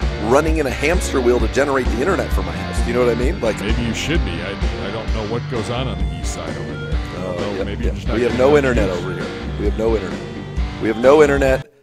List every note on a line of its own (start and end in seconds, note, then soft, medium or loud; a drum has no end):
0.01 0.44 D2 medium
0.01 0.47 D3 medium
0.01 0.47 A3 medium
0.01 0.48 D4 medium
0.01 kick loud
0.01 snare loud
0.01 crash medium
0.47 muted overdriven electric guitar stroke medium
0.47 kick loud
0.47 crash medium
0.69 0.91 C2 medium
0.69 0.92 C3 medium
0.69 0.93 G3 medium
0.69 0.93 C4 loud
0.93 1.36 C#2 loud
0.93 1.39 C#3 medium
0.93 1.39 G#3 loud
0.93 1.40 C#4 loud
0.93 kick loud
0.93 snare loud
0.93 crash medium
1.40 2.04 G1 loud
1.40 2.09 G2 medium
1.40 2.09 D3 medium
1.40 2.09 G3 loud
1.40 kick loud
1.40 crash medium
1.85 kick loud
1.85 snare loud
1.85 crash medium
2.07 2.50 D2 loud
2.07 2.55 D3 medium
2.07 2.54 A3 medium
2.12 2.55 D4 loud
2.31 kick loud
2.31 crash medium
2.54 2.97 F2 loud
2.54 2.99 F3 loud
2.54 3.00 C4 medium
2.54 3.01 F4 loud
2.77 kick loud
2.77 snare loud
2.77 crash medium
2.99 3.21 D2 medium
2.99 3.22 D3 medium
2.99 3.23 A3 medium
2.99 3.23 D4 loud
3.22 3.44 G1 medium
3.22 3.41 G2 medium
3.22 3.41 D3 medium
3.22 kick loud
3.22 crash medium
3.45 3.67 G1 loud
3.45 3.68 G2 medium
3.45 3.67 D3 medium
3.45 3.68 G3 medium
3.68 3.90 D2 medium
3.68 3.91 D3 medium
3.68 3.92 A3 medium
3.68 3.92 D4 loud
3.68 kick loud
3.68 snare loud
3.68 crash medium
3.90 4.34 F1 medium
3.90 4.37 F2 medium
3.90 4.37 C3 loud
3.90 4.38 F3 medium
4.15 kick loud
4.15 crash medium
4.37 4.59 G1 loud
4.37 4.59 G2 medium
4.37 4.60 D3 medium
4.37 4.60 G3 loud
4.59 4.83 F1 medium
4.59 4.82 F2 medium
4.59 4.83 C3 medium
4.59 4.83 F3 loud
4.59 kick loud
4.59 snare loud
4.59 crash medium
4.83 5.05 G1 medium
4.83 5.04 G2 medium
4.83 5.05 D3 medium
4.83 5.06 G3 medium
5.06 5.48 G1 medium
5.06 5.27 G2 medium
5.06 5.28 D3 medium
5.06 5.28 G3 medium
5.06 kick loud
5.06 crash loud
5.29 5.50 G2 medium
5.29 5.50 D3 medium
5.53 5.73 G1 medium
5.53 5.73 G2 medium
5.53 5.73 D3 medium
5.53 5.75 G3 medium
5.53 snare loud
5.53 open hi-hat medium
5.57 6.44 F5 loud
5.74 5.96 C2 medium
5.74 5.95 G2 medium
5.74 5.96 D3 medium
5.99 6.19 G1 medium
5.99 6.20 G2 medium
5.99 6.20 D3 medium
5.99 kick loud
5.99 open hi-hat medium
6.22 6.43 G1 medium
6.22 6.44 G2 medium
6.22 6.44 D3 medium
6.22 6.45 G3 medium
6.22 kick medium
6.44 6.65 G1 medium
6.44 6.66 G2 medium
6.44 6.66 D3 medium
6.44 snare loud
6.44 open hi-hat medium
6.48 6.69 D5 medium
6.67 6.88 G1 medium
6.67 6.89 G2 medium
6.67 6.89 D3 medium
6.74 6.93 A#4 medium
6.91 7.32 G1 medium
6.91 7.13 G2 medium
6.91 7.14 D3 medium
6.91 7.14 G3 medium
6.91 7.14 G4 medium
6.91 kick loud
6.91 open hi-hat medium
7.16 7.36 G2 medium
7.16 7.36 D3 medium
7.16 7.60 G4 loud
7.36 7.57 G1 medium
7.36 7.58 G2 medium
7.36 7.59 D3 medium
7.36 7.59 G3 medium
7.36 snare loud
7.36 open hi-hat medium
7.60 7.80 C2 medium
7.60 7.81 G2 medium
7.60 7.81 D3 medium
7.82 8.03 G1 medium
7.82 8.04 G2 medium
7.82 8.04 D3 medium
7.82 kick loud
7.82 open hi-hat medium
8.06 8.26 G1 medium
8.06 8.27 G2 loud
8.06 8.27 D3 loud
8.06 8.28 G3 loud
8.06 8.30 F4 medium
8.06 kick medium
8.10 8.30 D5 loud
8.28 8.48 D2 medium
8.28 8.50 D3 medium
8.28 8.50 A3 medium
8.28 8.51 D4 loud
8.28 snare loud
8.28 open hi-hat medium
8.33 8.52 F4 medium
8.33 8.53 D5 medium
8.51 8.71 D2 medium
8.51 8.72 D3 medium
8.51 8.72 A3 medium
8.51 8.74 F4 medium
8.55 8.75 D5 medium
8.74 9.15 G1 medium
8.74 8.97 G2 medium
8.74 8.97 D3 medium
8.74 kick loud
8.74 open hi-hat medium
8.78 8.98 G3 loud
8.78 8.99 D4 medium
8.78 9.00 A#4 medium
8.99 9.18 G2 medium
8.99 9.19 D3 medium
8.99 9.21 D4 medium
8.99 9.21 A#4 medium
9.19 9.40 G1 medium
9.19 9.41 G2 medium
9.19 9.42 D3 medium
9.19 9.43 G3 medium
9.19 9.43 D4 medium
9.19 9.43 A#4 medium
9.19 snare loud
9.19 open hi-hat medium
9.42 9.62 C2 medium
9.42 9.64 G2 medium
9.42 9.64 D3 medium
9.49 9.67 B3 medium
9.49 9.68 G4 medium
9.65 9.85 G1 medium
9.65 9.87 G2 medium
9.65 9.87 D3 medium
9.65 kick loud
9.65 open hi-hat medium
9.69 9.89 B3 medium
9.69 9.90 G4 medium
9.88 10.08 G1 medium
9.88 10.10 G2 medium
9.88 10.10 D3 medium
9.88 10.11 G3 medium
9.88 10.10 B3 medium
9.88 10.12 G4 medium
9.88 kick medium
10.10 10.31 G1 medium
10.10 10.32 G2 medium
10.10 10.32 D3 medium
10.10 10.56 G4 loud
10.10 snare loud
10.10 open hi-hat medium
10.34 10.54 G1 medium
10.34 10.55 G2 medium
10.34 10.56 D3 medium
10.56 10.97 G1 medium
10.56 10.79 G2 medium
10.56 10.79 D3 medium
10.56 10.80 G3 medium
10.56 kick loud
10.56 open hi-hat medium
10.81 11.01 G2 medium
10.81 11.01 D3 medium
10.81 11.04 B4 medium
10.81 11.03 G5 loud
11.02 11.23 G1 medium
11.02 11.25 G2 medium
11.02 11.25 D3 medium
11.02 11.25 G3 loud
11.02 11.25 B4 medium
11.02 11.26 G5 loud
11.02 snare loud
11.02 open hi-hat medium
11.25 11.45 C2 medium
11.25 11.46 G2 medium
11.25 11.47 D3 medium
11.25 11.48 B4 medium
11.25 11.48 G5 medium
11.37 kick medium
11.48 11.62 G1 medium
11.48 11.62 G2 medium
11.48 11.62 D3 medium
11.48 11.62 G4 medium
11.48 kick loud
11.48 open hi-hat medium
11.52 11.62 E5 medium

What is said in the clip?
running in a hamster wheel to generate the internet for my house. Do you know what I mean? I mean, like, maybe you should be. I I don't know what goes on on the east side over there. I don't uh, know. yep, maybe yep. you're just not. We have no internet use. over here. We have no internet. We have no internet,